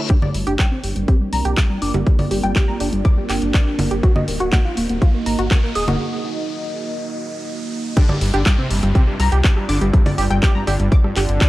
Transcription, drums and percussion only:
0.10 kick, closed hi-hat
0.22 low conga
0.34 open hi-hat
0.47 closed hi-hat
0.59 kick, clap, closed hi-hat
0.84 open hi-hat
0.96 closed hi-hat
1.08 kick, closed hi-hat
1.33 open hi-hat
1.45 closed hi-hat
1.57 kick, clap, closed hi-hat
1.82 open hi-hat
1.94 closed hi-hat, low conga
2.07 kick, closed hi-hat
2.19 open hi-hat, low conga
2.31 open hi-hat
2.44 closed hi-hat
2.56 kick, clap, closed hi-hat
2.80 open hi-hat
2.93 closed hi-hat
3.05 kick, closed hi-hat
3.29 clap, open hi-hat
3.42 closed hi-hat
3.54 kick, clap, closed hi-hat
3.79 open hi-hat, low conga
3.91 closed hi-hat
4.03 kick, closed hi-hat
4.16 low conga
4.28 open hi-hat
4.40 closed hi-hat
4.52 kick, clap, closed hi-hat
4.77 open hi-hat
4.89 closed hi-hat
5.02 kick, closed hi-hat
5.26 open hi-hat
5.39 closed hi-hat
5.51 kick, clap, closed hi-hat
5.75 open hi-hat
5.88 closed hi-hat, low conga
7.97 kick, closed hi-hat, crash
8.09 cross-stick, low conga
8.21 open hi-hat
8.34 closed hi-hat
8.46 kick, cross-stick, clap, closed hi-hat
8.71 open hi-hat
8.83 cross-stick, closed hi-hat
8.95 kick, closed hi-hat
9.20 cross-stick, open hi-hat
9.32 closed hi-hat
9.44 kick, clap, closed hi-hat
9.57 cross-stick
9.69 open hi-hat
9.81 closed hi-hat
9.94 kick, cross-stick, closed hi-hat
10.06 open hi-hat, low conga
10.18 open hi-hat
10.31 cross-stick, closed hi-hat
10.43 kick, clap, closed hi-hat
10.67 cross-stick, open hi-hat
10.80 closed hi-hat
10.92 kick, closed hi-hat
11.04 cross-stick
11.16 clap, open hi-hat
11.29 closed hi-hat
11.41 kick, cross-stick, clap, closed hi-hat

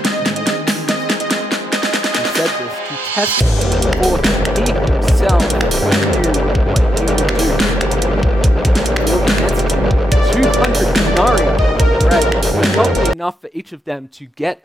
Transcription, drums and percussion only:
0.05 snare, closed hi-hat
0.26 snare, closed hi-hat
0.36 closed hi-hat
0.47 snare, closed hi-hat
0.68 snare, open hi-hat
0.89 snare, closed hi-hat
1.10 snare, closed hi-hat
1.20 closed hi-hat
1.31 snare, closed hi-hat
1.52 snare
1.72 snare, closed hi-hat
1.83 snare
1.93 snare, closed hi-hat
2.04 snare, closed hi-hat
2.14 snare, closed hi-hat
2.25 snare
2.35 snare, open hi-hat
2.46 snare
3.40 kick, closed hi-hat, crash
3.61 closed hi-hat
3.72 closed hi-hat
3.82 closed hi-hat
3.93 finger snap
4.03 open hi-hat
4.24 snare, closed hi-hat
4.45 finger snap, closed hi-hat
4.56 closed hi-hat
4.66 closed hi-hat
4.87 kick
5.08 kick, closed hi-hat
5.29 kick, closed hi-hat
5.40 snare, closed hi-hat
5.50 closed hi-hat
5.61 finger snap
5.71 open hi-hat
5.92 snare, closed hi-hat
6.03 finger snap
6.13 closed hi-hat
6.24 closed hi-hat
6.34 closed hi-hat
6.55 kick
6.76 kick, closed hi-hat
6.97 closed hi-hat
7.08 closed hi-hat
7.18 closed hi-hat
7.29 finger snap
7.39 open hi-hat
7.60 snare, closed hi-hat
7.81 finger snap, closed hi-hat
7.91 closed hi-hat
8.02 closed hi-hat
8.23 kick
8.44 kick, closed hi-hat
8.65 kick, closed hi-hat
8.75 snare, closed hi-hat
8.86 closed hi-hat
8.96 finger snap
9.07 open hi-hat
9.28 snare, closed hi-hat
9.38 finger snap
9.49 closed hi-hat
9.59 closed hi-hat
9.70 closed hi-hat
9.91 kick
10.12 kick, closed hi-hat
10.33 closed hi-hat
10.43 closed hi-hat
10.54 closed hi-hat
10.64 finger snap
10.75 open hi-hat
10.96 snare, closed hi-hat
11.17 finger snap, closed hi-hat
11.27 closed hi-hat
11.38 closed hi-hat
11.59 kick
11.80 kick, closed hi-hat
12.01 kick, closed hi-hat
12.11 snare, closed hi-hat
12.22 closed hi-hat
12.32 finger snap
12.43 open hi-hat
12.64 snare, closed hi-hat
12.74 finger snap
12.84 closed hi-hat
12.95 closed hi-hat
13.05 closed hi-hat

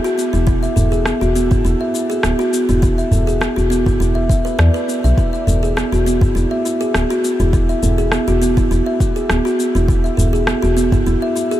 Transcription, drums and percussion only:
0.05 shaker
0.19 shaker
0.34 shaker
0.47 kick, shaker
0.63 shaker
0.77 udu, shaker
0.93 shaker
1.06 cross-stick, shaker
1.22 shaker
1.36 shaker
1.51 kick, udu, shaker
1.66 shaker
1.95 shaker
2.11 shaker
2.23 cross-stick, shaker
2.40 shaker
2.53 shaker
2.69 udu, shaker
2.83 kick, shaker
2.99 shaker
3.11 udu, shaker
3.28 shaker
3.41 cross-stick, shaker
3.58 shaker
3.72 shaker
3.86 kick, udu, shaker
4.02 shaker
4.30 kick, shaker
4.46 shaker
4.59 cross-stick, shaker
4.75 shaker
4.89 shaker
5.05 shaker
5.17 kick, shaker
5.34 shaker
5.47 udu, shaker
5.64 shaker
5.77 cross-stick, shaker
5.94 shaker
6.07 shaker
6.21 kick, udu, shaker
6.37 shaker
6.66 shaker
6.81 shaker
6.94 cross-stick, shaker
7.11 shaker
7.24 shaker
7.40 udu, shaker
7.53 kick, shaker
7.69 shaker
7.83 udu, shaker
7.99 shaker
8.12 cross-stick, shaker
8.28 shaker
8.42 shaker
8.57 kick, udu, shaker
8.72 shaker
9.00 kick, shaker
9.16 shaker
9.30 cross-stick, shaker
9.46 shaker
9.60 shaker
9.76 shaker
9.88 kick, shaker
10.05 shaker
10.18 udu, shaker
10.35 shaker
10.47 cross-stick, shaker
10.64 shaker
10.77 shaker
10.92 kick, udu, shaker
11.07 shaker
11.36 shaker
11.52 shaker

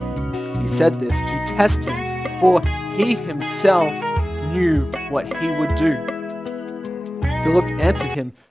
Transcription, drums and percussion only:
0.17 shaker
0.34 ride, shaker
0.54 shaker
0.72 ride, shaker
0.93 shaker
1.10 kick, closed hi-hat, crash, shaker
1.31 shaker
1.48 closed hi-hat, shaker
1.69 kick, shaker
1.86 cross-stick, closed hi-hat, shaker
2.08 shaker
2.25 cross-stick, closed hi-hat, shaker
2.46 shaker
2.63 kick, closed hi-hat, shaker
2.85 shaker
3.02 cross-stick, closed hi-hat, shaker
3.23 shaker
3.40 closed hi-hat, shaker
3.61 shaker
3.78 closed hi-hat, shaker
3.99 shaker
4.16 kick, closed hi-hat, shaker
4.38 shaker
4.55 closed hi-hat, shaker
4.76 kick, shaker
4.93 cross-stick, closed hi-hat, shaker
5.14 shaker
5.31 cross-stick, closed hi-hat, shaker
5.52 shaker
5.70 kick, closed hi-hat, shaker
5.91 shaker
6.08 cross-stick, closed hi-hat, shaker
6.30 shaker
6.47 closed hi-hat, shaker
6.68 shaker
6.85 closed hi-hat, shaker
7.06 shaker
7.23 kick, closed hi-hat, shaker
7.44 shaker
7.61 closed hi-hat, shaker
7.82 kick, shaker
8.00 cross-stick, closed hi-hat, shaker

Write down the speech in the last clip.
He said this to test him, for he himself knew what he would do. Philip answered him,